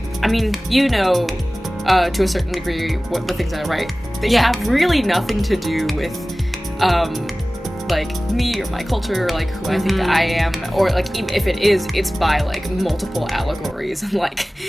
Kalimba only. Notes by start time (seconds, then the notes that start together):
0.04 F4
0.14 F3
0.39 D#4
0.53 F3
0.79 A#3
1.04 A#3
1.14 F4
1.39 A#4
1.54 G#3
1.79 G#3
2.04 F4
2.14 F3
2.39 D#4
2.54 F3
2.79 A#3
3.04 A#3
3.15 F4
3.40 A#4
3.54 G#3
3.79 G#3
4.04 F4
4.14 F3
4.39 D#4
4.53 F3
4.79 A#3
5.04 A#3
5.14 F4
5.39 A#4
5.54 G#3
5.79 G#3
6.04 F4
6.14 F4
6.29 C#4
6.39 F4
6.54 G#3
6.79 G#4
7.04 A#3
7.15 F4
7.40 A#4
7.54 G#3
7.65 F4
7.79 G#3
8.04 F4
8.15 F3
8.40 D#4
8.54 F3
8.79 A#3
9.04 A#3
9.15 F4
9.39 A#4
9.54 G#3
9.64 F4
9.79 G#3
10.04 F4
10.14 F3
10.39 D#4
10.54 F3
10.79 A#3
11.04 A#3
11.15 F4
11.39 A#4
11.54 G#3
11.64 F4
11.79 G#3
12.04 F4
12.14 F3
12.39 D#4
12.54 F3
12.79 A#3
13.04 A#3
13.14 F4
13.39 A#4
13.54 G#3
13.64 F4